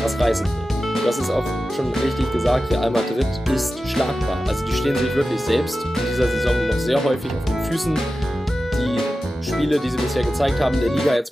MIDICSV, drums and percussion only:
0, 0, Header, 1, 2, 480
1, 0, Start_track
1, 0, Key_signature, 3, "major"
1, 0, Tempo, 501253
1, 1394, Time_signature, 4, 2, 24, 8
1, 10694, End_track
2, 0, Start_track
2, 0, Title_t, "Drums"
2, 196, Note_on_c, 9, 36, 75
2, 210, Note_on_c, 9, 42, 73
2, 292, Note_off_c, 9, 36, 0
2, 306, Note_off_c, 9, 42, 0
2, 432, Note_on_c, 9, 54, 49
2, 433, Note_on_c, 9, 36, 83
2, 444, Note_on_c, 9, 42, 75
2, 527, Note_off_c, 9, 54, 0
2, 529, Note_off_c, 9, 36, 0
2, 540, Note_off_c, 9, 42, 0
2, 670, Note_on_c, 9, 36, 85
2, 670, Note_on_c, 9, 54, 60
2, 671, Note_on_c, 9, 42, 79
2, 766, Note_off_c, 9, 36, 0
2, 766, Note_off_c, 9, 54, 0
2, 767, Note_off_c, 9, 42, 0
2, 910, Note_on_c, 9, 38, 93
2, 916, Note_on_c, 9, 42, 70
2, 918, Note_on_c, 9, 39, 82
2, 918, Note_on_c, 9, 54, 84
2, 1005, Note_off_c, 9, 38, 0
2, 1012, Note_off_c, 9, 42, 0
2, 1014, Note_off_c, 9, 39, 0
2, 1014, Note_off_c, 9, 54, 0
2, 1144, Note_on_c, 9, 54, 52
2, 1146, Note_on_c, 9, 42, 72
2, 1240, Note_off_c, 9, 54, 0
2, 1242, Note_off_c, 9, 42, 0
2, 1392, Note_on_c, 9, 54, 35
2, 1395, Note_on_c, 9, 42, 77
2, 1488, Note_off_c, 9, 54, 0
2, 1491, Note_off_c, 9, 42, 0
2, 1625, Note_on_c, 9, 42, 67
2, 1640, Note_on_c, 9, 54, 49
2, 1721, Note_off_c, 9, 42, 0
2, 1735, Note_off_c, 9, 54, 0
2, 1760, Note_on_c, 9, 38, 31
2, 1855, Note_off_c, 9, 38, 0
2, 1867, Note_on_c, 9, 39, 83
2, 1867, Note_on_c, 9, 54, 85
2, 1875, Note_on_c, 9, 42, 79
2, 1877, Note_on_c, 9, 38, 113
2, 1963, Note_off_c, 9, 39, 0
2, 1963, Note_off_c, 9, 54, 0
2, 1971, Note_off_c, 9, 42, 0
2, 1973, Note_off_c, 9, 38, 0
2, 2114, Note_on_c, 9, 36, 84
2, 2125, Note_on_c, 9, 42, 71
2, 2209, Note_off_c, 9, 36, 0
2, 2221, Note_off_c, 9, 42, 0
2, 2345, Note_on_c, 9, 54, 49
2, 2355, Note_on_c, 9, 36, 79
2, 2364, Note_on_c, 9, 42, 78
2, 2441, Note_off_c, 9, 54, 0
2, 2451, Note_off_c, 9, 36, 0
2, 2460, Note_off_c, 9, 42, 0
2, 2593, Note_on_c, 9, 36, 80
2, 2593, Note_on_c, 9, 54, 57
2, 2596, Note_on_c, 9, 42, 70
2, 2689, Note_off_c, 9, 36, 0
2, 2689, Note_off_c, 9, 54, 0
2, 2692, Note_off_c, 9, 42, 0
2, 2831, Note_on_c, 9, 39, 84
2, 2831, Note_on_c, 9, 54, 86
2, 2832, Note_on_c, 9, 38, 89
2, 2838, Note_on_c, 9, 42, 66
2, 2927, Note_off_c, 9, 38, 0
2, 2927, Note_off_c, 9, 39, 0
2, 2927, Note_off_c, 9, 54, 0
2, 2934, Note_off_c, 9, 42, 0
2, 3069, Note_on_c, 9, 54, 47
2, 3074, Note_on_c, 9, 42, 71
2, 3078, Note_on_c, 9, 36, 89
2, 3165, Note_off_c, 9, 54, 0
2, 3169, Note_off_c, 9, 42, 0
2, 3174, Note_off_c, 9, 36, 0
2, 3313, Note_on_c, 9, 42, 86
2, 3315, Note_on_c, 9, 36, 111
2, 3409, Note_off_c, 9, 42, 0
2, 3411, Note_off_c, 9, 36, 0
2, 3553, Note_on_c, 9, 42, 67
2, 3556, Note_on_c, 9, 54, 51
2, 3649, Note_off_c, 9, 42, 0
2, 3652, Note_off_c, 9, 54, 0
2, 3680, Note_on_c, 9, 38, 32
2, 3775, Note_off_c, 9, 38, 0
2, 3783, Note_on_c, 9, 39, 88
2, 3783, Note_on_c, 9, 54, 91
2, 3790, Note_on_c, 9, 42, 85
2, 3792, Note_on_c, 9, 38, 109
2, 3878, Note_off_c, 9, 39, 0
2, 3878, Note_off_c, 9, 54, 0
2, 3886, Note_off_c, 9, 42, 0
2, 3887, Note_off_c, 9, 38, 0
2, 4031, Note_on_c, 9, 36, 77
2, 4038, Note_on_c, 9, 42, 78
2, 4040, Note_on_c, 9, 54, 38
2, 4127, Note_off_c, 9, 36, 0
2, 4134, Note_off_c, 9, 42, 0
2, 4136, Note_off_c, 9, 54, 0
2, 4262, Note_on_c, 9, 54, 48
2, 4271, Note_on_c, 9, 36, 78
2, 4278, Note_on_c, 9, 42, 74
2, 4358, Note_off_c, 9, 54, 0
2, 4367, Note_off_c, 9, 36, 0
2, 4373, Note_off_c, 9, 42, 0
2, 4509, Note_on_c, 9, 36, 79
2, 4509, Note_on_c, 9, 54, 59
2, 4512, Note_on_c, 9, 42, 69
2, 4605, Note_off_c, 9, 36, 0
2, 4605, Note_off_c, 9, 54, 0
2, 4607, Note_off_c, 9, 42, 0
2, 4747, Note_on_c, 9, 39, 85
2, 4747, Note_on_c, 9, 54, 85
2, 4749, Note_on_c, 9, 38, 92
2, 4755, Note_on_c, 9, 42, 64
2, 4842, Note_off_c, 9, 39, 0
2, 4842, Note_off_c, 9, 54, 0
2, 4844, Note_off_c, 9, 38, 0
2, 4851, Note_off_c, 9, 42, 0
2, 4988, Note_on_c, 9, 46, 50
2, 4989, Note_on_c, 9, 54, 49
2, 5084, Note_off_c, 9, 46, 0
2, 5085, Note_off_c, 9, 54, 0
2, 5230, Note_on_c, 9, 42, 83
2, 5234, Note_on_c, 9, 54, 35
2, 5326, Note_off_c, 9, 42, 0
2, 5329, Note_off_c, 9, 54, 0
2, 5460, Note_on_c, 9, 42, 67
2, 5471, Note_on_c, 9, 54, 48
2, 5556, Note_off_c, 9, 42, 0
2, 5567, Note_off_c, 9, 54, 0
2, 5590, Note_on_c, 9, 38, 31
2, 5686, Note_off_c, 9, 38, 0
2, 5703, Note_on_c, 9, 39, 95
2, 5703, Note_on_c, 9, 54, 90
2, 5712, Note_on_c, 9, 42, 90
2, 5714, Note_on_c, 9, 38, 102
2, 5799, Note_off_c, 9, 39, 0
2, 5799, Note_off_c, 9, 54, 0
2, 5808, Note_off_c, 9, 42, 0
2, 5810, Note_off_c, 9, 38, 0
2, 5953, Note_on_c, 9, 54, 39
2, 5954, Note_on_c, 9, 36, 75
2, 5966, Note_on_c, 9, 42, 77
2, 6049, Note_off_c, 9, 54, 0
2, 6050, Note_off_c, 9, 36, 0
2, 6062, Note_off_c, 9, 42, 0
2, 6193, Note_on_c, 9, 54, 49
2, 6195, Note_on_c, 9, 36, 76
2, 6207, Note_on_c, 9, 42, 80
2, 6289, Note_off_c, 9, 54, 0
2, 6290, Note_off_c, 9, 36, 0
2, 6303, Note_off_c, 9, 42, 0
2, 6432, Note_on_c, 9, 36, 80
2, 6432, Note_on_c, 9, 54, 59
2, 6434, Note_on_c, 9, 42, 76
2, 6527, Note_off_c, 9, 36, 0
2, 6528, Note_off_c, 9, 54, 0
2, 6529, Note_off_c, 9, 42, 0
2, 6675, Note_on_c, 9, 39, 80
2, 6675, Note_on_c, 9, 54, 82
2, 6677, Note_on_c, 9, 38, 52
2, 6771, Note_off_c, 9, 39, 0
2, 6771, Note_off_c, 9, 54, 0
2, 6773, Note_off_c, 9, 38, 0
2, 6831, Note_on_c, 9, 45, 65
2, 6918, Note_on_c, 9, 54, 47
2, 6927, Note_off_c, 9, 45, 0
2, 6985, Note_on_c, 9, 43, 101
2, 7013, Note_off_c, 9, 54, 0
2, 7081, Note_off_c, 9, 43, 0
2, 7149, Note_on_c, 9, 42, 84
2, 7153, Note_on_c, 9, 36, 100
2, 7244, Note_off_c, 9, 42, 0
2, 7249, Note_off_c, 9, 36, 0
2, 7386, Note_on_c, 9, 42, 64
2, 7398, Note_on_c, 9, 54, 51
2, 7482, Note_off_c, 9, 42, 0
2, 7494, Note_off_c, 9, 54, 0
2, 7629, Note_on_c, 9, 39, 97
2, 7629, Note_on_c, 9, 54, 96
2, 7632, Note_on_c, 9, 42, 82
2, 7634, Note_on_c, 9, 38, 108
2, 7724, Note_off_c, 9, 39, 0
2, 7724, Note_off_c, 9, 54, 0
2, 7727, Note_off_c, 9, 42, 0
2, 7729, Note_off_c, 9, 38, 0
2, 7873, Note_on_c, 9, 36, 79
2, 7877, Note_on_c, 9, 54, 34
2, 7878, Note_on_c, 9, 42, 71
2, 7969, Note_off_c, 9, 36, 0
2, 7972, Note_off_c, 9, 54, 0
2, 7974, Note_off_c, 9, 42, 0
2, 8109, Note_on_c, 9, 54, 49
2, 8115, Note_on_c, 9, 36, 89
2, 8118, Note_on_c, 9, 42, 72
2, 8205, Note_off_c, 9, 54, 0
2, 8210, Note_off_c, 9, 36, 0
2, 8214, Note_off_c, 9, 42, 0
2, 8354, Note_on_c, 9, 36, 77
2, 8360, Note_on_c, 9, 42, 70
2, 8363, Note_on_c, 9, 54, 55
2, 8450, Note_off_c, 9, 36, 0
2, 8456, Note_off_c, 9, 42, 0
2, 8459, Note_off_c, 9, 54, 0
2, 8592, Note_on_c, 9, 38, 89
2, 8599, Note_on_c, 9, 42, 68
2, 8605, Note_on_c, 9, 39, 80
2, 8605, Note_on_c, 9, 54, 84
2, 8688, Note_off_c, 9, 38, 0
2, 8694, Note_off_c, 9, 42, 0
2, 8701, Note_off_c, 9, 39, 0
2, 8701, Note_off_c, 9, 54, 0
2, 8823, Note_on_c, 9, 42, 69
2, 8838, Note_on_c, 9, 54, 45
2, 8919, Note_off_c, 9, 42, 0
2, 8934, Note_off_c, 9, 54, 0
2, 9074, Note_on_c, 9, 42, 87
2, 9085, Note_on_c, 9, 54, 32
2, 9170, Note_off_c, 9, 42, 0
2, 9181, Note_off_c, 9, 54, 0
2, 9310, Note_on_c, 9, 42, 67
2, 9327, Note_on_c, 9, 54, 48
2, 9405, Note_off_c, 9, 42, 0
2, 9423, Note_off_c, 9, 54, 0
2, 9558, Note_on_c, 9, 42, 88
2, 9560, Note_on_c, 9, 38, 106
2, 9561, Note_on_c, 9, 39, 94
2, 9561, Note_on_c, 9, 54, 89
2, 9654, Note_off_c, 9, 42, 0
2, 9655, Note_off_c, 9, 38, 0
2, 9657, Note_off_c, 9, 39, 0
2, 9657, Note_off_c, 9, 54, 0
2, 9799, Note_on_c, 9, 36, 81
2, 9809, Note_on_c, 9, 54, 36
2, 9810, Note_on_c, 9, 42, 75
2, 9895, Note_off_c, 9, 36, 0
2, 9904, Note_off_c, 9, 54, 0
2, 9906, Note_off_c, 9, 42, 0
2, 10027, Note_on_c, 9, 54, 49
2, 10040, Note_on_c, 9, 36, 82
2, 10047, Note_on_c, 9, 42, 82
2, 10123, Note_off_c, 9, 54, 0
2, 10136, Note_off_c, 9, 36, 0
2, 10143, Note_off_c, 9, 42, 0
2, 10271, Note_on_c, 9, 54, 58
2, 10281, Note_on_c, 9, 36, 75
2, 10288, Note_on_c, 9, 42, 73
2, 10366, Note_off_c, 9, 54, 0
2, 10377, Note_off_c, 9, 36, 0
2, 10384, Note_off_c, 9, 42, 0
2, 10514, Note_on_c, 9, 39, 85
2, 10514, Note_on_c, 9, 54, 82
2, 10516, Note_on_c, 9, 38, 90
2, 10522, Note_on_c, 9, 42, 66
2, 10610, Note_off_c, 9, 39, 0
2, 10610, Note_off_c, 9, 54, 0
2, 10612, Note_off_c, 9, 38, 0
2, 10618, Note_off_c, 9, 42, 0
2, 10694, End_track
0, 0, End_of_file